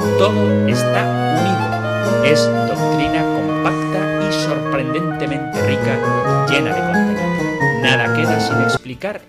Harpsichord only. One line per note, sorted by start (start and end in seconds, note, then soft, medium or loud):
0.00 0.67 G#2 soft
0.00 1.32 G#3 soft
0.00 1.33 D#4 soft
0.00 1.34 B4 soft
0.72 1.35 B2 soft
1.36 2.03 A2 soft
1.36 2.04 F4 soft
1.36 2.04 C5 soft
2.03 2.74 G#3 soft
2.03 2.74 F4 soft
2.03 2.75 A#4 soft
2.08 2.74 A#2 soft
2.75 5.34 D#3 soft
2.75 5.53 D#4 soft
2.75 5.53 A#4 soft
5.53 6.93 G#3 soft
5.53 8.22 F4 soft
5.53 8.23 B4 soft
5.58 5.78 G#2 soft
5.81 6.02 A#2 soft
6.04 6.24 B2 soft
6.27 6.47 C#3 soft
6.50 6.70 D#3 soft
6.72 6.92 F3 soft
6.94 7.14 G#3 soft
7.16 7.36 F3 soft
7.38 7.59 D#3 medium
7.61 7.81 C#3 soft
7.83 8.03 B2 medium
8.06 8.26 A#2 soft
8.24 8.77 C4 soft
8.24 8.77 D#4 soft
8.24 8.77 C5 soft
8.28 8.48 A2 soft
8.50 8.70 A#2 soft
8.72 8.77 C3 soft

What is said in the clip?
todo está unido. Es doctrina compacta y sorprendentemente rica, llena de contenido. Nada queda sin explicar